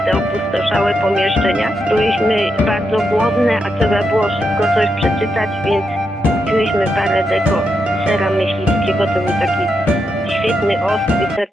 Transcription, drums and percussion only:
0, 0, Header, 1, 3, 480
1, 0, Start_track
1, 0, Tempo, 407332
1, 167, Time_signature, 6, 3, 24, 8
1, 6407, Tempo, 403226
1, 13474, End_track
2, 0, Start_track
2, 0, Title_t, "Frame drum"
2, 148, Note_on_c, 9, 64, 76
2, 266, Note_off_c, 9, 64, 0
2, 877, Note_on_c, 9, 64, 71
2, 994, Note_off_c, 9, 64, 0
2, 1605, Note_on_c, 9, 64, 84
2, 1723, Note_off_c, 9, 64, 0
2, 2326, Note_on_c, 9, 64, 70
2, 2444, Note_off_c, 9, 64, 0
2, 3050, Note_on_c, 9, 64, 89
2, 3168, Note_off_c, 9, 64, 0
2, 3773, Note_on_c, 9, 64, 67
2, 3891, Note_off_c, 9, 64, 0
2, 4491, Note_on_c, 9, 64, 76
2, 4609, Note_off_c, 9, 64, 0
2, 5203, Note_on_c, 9, 64, 64
2, 5321, Note_off_c, 9, 64, 0
2, 5922, Note_on_c, 9, 64, 88
2, 6040, Note_off_c, 9, 64, 0
2, 6404, Note_on_c, 9, 64, 26
2, 6523, Note_off_c, 9, 64, 0
2, 6647, Note_on_c, 9, 64, 66
2, 6766, Note_off_c, 9, 64, 0
2, 7369, Note_on_c, 9, 64, 103
2, 7488, Note_off_c, 9, 64, 0
2, 8101, Note_on_c, 9, 64, 68
2, 8220, Note_off_c, 9, 64, 0
2, 8816, Note_on_c, 9, 64, 79
2, 8935, Note_off_c, 9, 64, 0
2, 9529, Note_on_c, 9, 64, 66
2, 9648, Note_off_c, 9, 64, 0
2, 10255, Note_on_c, 9, 64, 80
2, 10374, Note_off_c, 9, 64, 0
2, 10975, Note_on_c, 9, 64, 66
2, 11094, Note_off_c, 9, 64, 0
2, 11685, Note_on_c, 9, 64, 83
2, 11804, Note_off_c, 9, 64, 0
2, 12168, Note_on_c, 9, 64, 29
2, 12287, Note_off_c, 9, 64, 0
2, 12401, Note_on_c, 9, 64, 66
2, 12520, Note_off_c, 9, 64, 0
2, 13123, Note_on_c, 9, 64, 81
2, 13242, Note_off_c, 9, 64, 0
2, 13474, End_track
3, 0, Start_track
3, 0, Title_t, "Riq"
3, 7377, Note_on_c, 9, 54, 62
3, 7496, Note_off_c, 9, 54, 0
3, 8101, Note_on_c, 9, 54, 50
3, 8220, Note_off_c, 9, 54, 0
3, 8822, Note_on_c, 9, 54, 74
3, 8941, Note_off_c, 9, 54, 0
3, 9544, Note_on_c, 9, 54, 54
3, 9663, Note_off_c, 9, 54, 0
3, 10261, Note_on_c, 9, 54, 67
3, 10380, Note_off_c, 9, 54, 0
3, 10981, Note_on_c, 9, 54, 55
3, 11100, Note_off_c, 9, 54, 0
3, 11701, Note_on_c, 9, 54, 66
3, 11820, Note_off_c, 9, 54, 0
3, 12183, Note_on_c, 9, 54, 22
3, 12302, Note_off_c, 9, 54, 0
3, 12419, Note_on_c, 9, 54, 52
3, 12538, Note_off_c, 9, 54, 0
3, 13139, Note_on_c, 9, 54, 66
3, 13258, Note_off_c, 9, 54, 0
3, 13474, End_track
0, 0, End_of_file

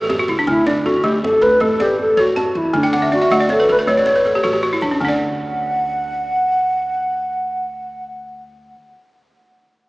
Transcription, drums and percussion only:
0, 0, Header, 1, 2, 480
1, 0, Start_track
1, 0, Key_signature, 2, "major"
1, 0, Tempo, 378072
1, 594, Time_signature, 12, 3, 24, 8
1, 12550, End_track
2, 0, Start_track
2, 0, Title_t, "Djembe"
2, 125, Note_on_c, 9, 62, 67
2, 125, Note_on_c, 9, 63, 72
2, 125, Note_on_c, 9, 64, 70
2, 252, Note_off_c, 9, 62, 0
2, 252, Note_off_c, 9, 63, 0
2, 252, Note_off_c, 9, 64, 0
2, 482, Note_on_c, 9, 63, 59
2, 602, Note_on_c, 9, 64, 76
2, 609, Note_off_c, 9, 63, 0
2, 722, Note_on_c, 9, 62, 24
2, 729, Note_off_c, 9, 64, 0
2, 845, Note_off_c, 9, 62, 0
2, 845, Note_on_c, 9, 62, 73
2, 845, Note_on_c, 9, 63, 71
2, 961, Note_off_c, 9, 62, 0
2, 961, Note_on_c, 9, 62, 24
2, 972, Note_off_c, 9, 63, 0
2, 1088, Note_off_c, 9, 62, 0
2, 1088, Note_on_c, 9, 64, 74
2, 1207, Note_on_c, 9, 62, 23
2, 1207, Note_on_c, 9, 63, 53
2, 1214, Note_off_c, 9, 64, 0
2, 1334, Note_off_c, 9, 62, 0
2, 1334, Note_off_c, 9, 63, 0
2, 1578, Note_on_c, 9, 62, 72
2, 1578, Note_on_c, 9, 63, 71
2, 1578, Note_on_c, 9, 64, 68
2, 1705, Note_off_c, 9, 62, 0
2, 1705, Note_off_c, 9, 63, 0
2, 1705, Note_off_c, 9, 64, 0
2, 1819, Note_on_c, 9, 62, 21
2, 1935, Note_on_c, 9, 63, 55
2, 1946, Note_off_c, 9, 62, 0
2, 2054, Note_on_c, 9, 64, 73
2, 2062, Note_off_c, 9, 63, 0
2, 2181, Note_off_c, 9, 64, 0
2, 2285, Note_on_c, 9, 62, 65
2, 2285, Note_on_c, 9, 63, 68
2, 2412, Note_off_c, 9, 62, 0
2, 2412, Note_off_c, 9, 63, 0
2, 2529, Note_on_c, 9, 64, 64
2, 2656, Note_off_c, 9, 64, 0
2, 3009, Note_on_c, 9, 62, 59
2, 3009, Note_on_c, 9, 63, 61
2, 3009, Note_on_c, 9, 64, 62
2, 3136, Note_off_c, 9, 62, 0
2, 3136, Note_off_c, 9, 63, 0
2, 3136, Note_off_c, 9, 64, 0
2, 3364, Note_on_c, 9, 63, 47
2, 3484, Note_on_c, 9, 62, 20
2, 3484, Note_on_c, 9, 64, 60
2, 3491, Note_off_c, 9, 63, 0
2, 3604, Note_off_c, 9, 62, 0
2, 3604, Note_on_c, 9, 62, 20
2, 3611, Note_off_c, 9, 64, 0
2, 3727, Note_off_c, 9, 62, 0
2, 3727, Note_on_c, 9, 62, 59
2, 3727, Note_on_c, 9, 63, 61
2, 3854, Note_off_c, 9, 62, 0
2, 3854, Note_off_c, 9, 63, 0
2, 3856, Note_on_c, 9, 62, 20
2, 3964, Note_on_c, 9, 64, 67
2, 3983, Note_off_c, 9, 62, 0
2, 4080, Note_on_c, 9, 63, 48
2, 4091, Note_off_c, 9, 64, 0
2, 4191, Note_on_c, 9, 62, 20
2, 4207, Note_off_c, 9, 63, 0
2, 4315, Note_off_c, 9, 62, 0
2, 4315, Note_on_c, 9, 62, 21
2, 4431, Note_off_c, 9, 62, 0
2, 4431, Note_on_c, 9, 62, 65
2, 4431, Note_on_c, 9, 63, 67
2, 4431, Note_on_c, 9, 64, 65
2, 4558, Note_off_c, 9, 62, 0
2, 4558, Note_off_c, 9, 63, 0
2, 4558, Note_off_c, 9, 64, 0
2, 4801, Note_on_c, 9, 63, 51
2, 4912, Note_on_c, 9, 64, 66
2, 4928, Note_off_c, 9, 63, 0
2, 5036, Note_on_c, 9, 62, 22
2, 5039, Note_off_c, 9, 64, 0
2, 5152, Note_off_c, 9, 62, 0
2, 5152, Note_on_c, 9, 62, 68
2, 5152, Note_on_c, 9, 63, 65
2, 5279, Note_off_c, 9, 62, 0
2, 5279, Note_off_c, 9, 63, 0
2, 5388, Note_on_c, 9, 62, 20
2, 5388, Note_on_c, 9, 64, 66
2, 5515, Note_off_c, 9, 62, 0
2, 5515, Note_off_c, 9, 64, 0
2, 5519, Note_on_c, 9, 62, 21
2, 5519, Note_on_c, 9, 63, 53
2, 5638, Note_on_c, 9, 64, 40
2, 5646, Note_off_c, 9, 62, 0
2, 5646, Note_off_c, 9, 63, 0
2, 5765, Note_off_c, 9, 64, 0
2, 5872, Note_on_c, 9, 62, 47
2, 5999, Note_off_c, 9, 62, 0
2, 6110, Note_on_c, 9, 62, 54
2, 6237, Note_off_c, 9, 62, 0
2, 6355, Note_on_c, 9, 64, 82
2, 6482, Note_off_c, 9, 64, 0
2, 12550, End_track
0, 0, End_of_file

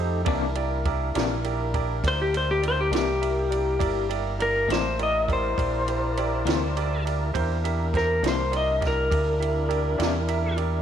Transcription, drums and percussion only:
0, 0, Header, 1, 2, 480
1, 0, Start_track
1, 0, Tempo, 589971
1, 212, Time_signature, 12, 3, 24, 8
1, 8798, End_track
2, 0, Start_track
2, 0, Title_t, "Drums"
2, 210, Note_on_c, 9, 51, 82
2, 216, Note_on_c, 9, 36, 115
2, 292, Note_off_c, 9, 51, 0
2, 297, Note_off_c, 9, 36, 0
2, 450, Note_on_c, 9, 51, 58
2, 532, Note_off_c, 9, 51, 0
2, 694, Note_on_c, 9, 51, 60
2, 696, Note_on_c, 9, 36, 76
2, 776, Note_off_c, 9, 51, 0
2, 777, Note_off_c, 9, 36, 0
2, 937, Note_on_c, 9, 51, 78
2, 956, Note_on_c, 9, 38, 95
2, 1018, Note_off_c, 9, 51, 0
2, 1038, Note_off_c, 9, 38, 0
2, 1175, Note_on_c, 9, 51, 54
2, 1256, Note_off_c, 9, 51, 0
2, 1416, Note_on_c, 9, 36, 70
2, 1416, Note_on_c, 9, 51, 58
2, 1497, Note_off_c, 9, 36, 0
2, 1497, Note_off_c, 9, 51, 0
2, 1658, Note_on_c, 9, 36, 77
2, 1661, Note_on_c, 9, 51, 85
2, 1739, Note_off_c, 9, 36, 0
2, 1742, Note_off_c, 9, 51, 0
2, 1904, Note_on_c, 9, 51, 64
2, 1986, Note_off_c, 9, 51, 0
2, 2142, Note_on_c, 9, 51, 62
2, 2223, Note_off_c, 9, 51, 0
2, 2381, Note_on_c, 9, 51, 84
2, 2400, Note_on_c, 9, 38, 111
2, 2462, Note_off_c, 9, 51, 0
2, 2482, Note_off_c, 9, 38, 0
2, 2625, Note_on_c, 9, 51, 61
2, 2706, Note_off_c, 9, 51, 0
2, 2863, Note_on_c, 9, 51, 64
2, 2944, Note_off_c, 9, 51, 0
2, 3095, Note_on_c, 9, 36, 111
2, 3100, Note_on_c, 9, 51, 87
2, 3177, Note_off_c, 9, 36, 0
2, 3182, Note_off_c, 9, 51, 0
2, 3339, Note_on_c, 9, 51, 65
2, 3421, Note_off_c, 9, 51, 0
2, 3581, Note_on_c, 9, 51, 60
2, 3663, Note_off_c, 9, 51, 0
2, 3825, Note_on_c, 9, 51, 73
2, 3845, Note_on_c, 9, 38, 99
2, 3906, Note_off_c, 9, 51, 0
2, 3926, Note_off_c, 9, 38, 0
2, 4061, Note_on_c, 9, 51, 53
2, 4142, Note_off_c, 9, 51, 0
2, 4299, Note_on_c, 9, 36, 70
2, 4307, Note_on_c, 9, 51, 57
2, 4380, Note_off_c, 9, 36, 0
2, 4388, Note_off_c, 9, 51, 0
2, 4538, Note_on_c, 9, 36, 78
2, 4545, Note_on_c, 9, 51, 73
2, 4620, Note_off_c, 9, 36, 0
2, 4627, Note_off_c, 9, 51, 0
2, 4782, Note_on_c, 9, 51, 58
2, 4863, Note_off_c, 9, 51, 0
2, 5022, Note_on_c, 9, 51, 59
2, 5104, Note_off_c, 9, 51, 0
2, 5260, Note_on_c, 9, 51, 81
2, 5280, Note_on_c, 9, 38, 111
2, 5342, Note_off_c, 9, 51, 0
2, 5361, Note_off_c, 9, 38, 0
2, 5506, Note_on_c, 9, 51, 59
2, 5587, Note_off_c, 9, 51, 0
2, 5751, Note_on_c, 9, 51, 58
2, 5832, Note_off_c, 9, 51, 0
2, 5980, Note_on_c, 9, 36, 110
2, 5982, Note_on_c, 9, 51, 84
2, 6061, Note_off_c, 9, 36, 0
2, 6063, Note_off_c, 9, 51, 0
2, 6224, Note_on_c, 9, 51, 65
2, 6305, Note_off_c, 9, 51, 0
2, 6460, Note_on_c, 9, 36, 80
2, 6467, Note_on_c, 9, 51, 60
2, 6487, Note_on_c, 9, 38, 33
2, 6542, Note_off_c, 9, 36, 0
2, 6548, Note_off_c, 9, 51, 0
2, 6568, Note_off_c, 9, 38, 0
2, 6702, Note_on_c, 9, 51, 83
2, 6722, Note_on_c, 9, 38, 109
2, 6784, Note_off_c, 9, 51, 0
2, 6803, Note_off_c, 9, 38, 0
2, 6940, Note_on_c, 9, 51, 64
2, 7021, Note_off_c, 9, 51, 0
2, 7176, Note_on_c, 9, 51, 57
2, 7177, Note_on_c, 9, 36, 74
2, 7195, Note_on_c, 9, 38, 28
2, 7257, Note_off_c, 9, 51, 0
2, 7258, Note_off_c, 9, 36, 0
2, 7277, Note_off_c, 9, 38, 0
2, 7416, Note_on_c, 9, 36, 74
2, 7419, Note_on_c, 9, 51, 76
2, 7497, Note_off_c, 9, 36, 0
2, 7501, Note_off_c, 9, 51, 0
2, 7666, Note_on_c, 9, 51, 58
2, 7747, Note_off_c, 9, 51, 0
2, 7896, Note_on_c, 9, 51, 53
2, 7977, Note_off_c, 9, 51, 0
2, 8132, Note_on_c, 9, 51, 75
2, 8152, Note_on_c, 9, 38, 96
2, 8214, Note_off_c, 9, 51, 0
2, 8233, Note_off_c, 9, 38, 0
2, 8367, Note_on_c, 9, 51, 57
2, 8449, Note_off_c, 9, 51, 0
2, 8605, Note_on_c, 9, 51, 52
2, 8686, Note_off_c, 9, 51, 0
2, 8798, End_track
0, 0, End_of_file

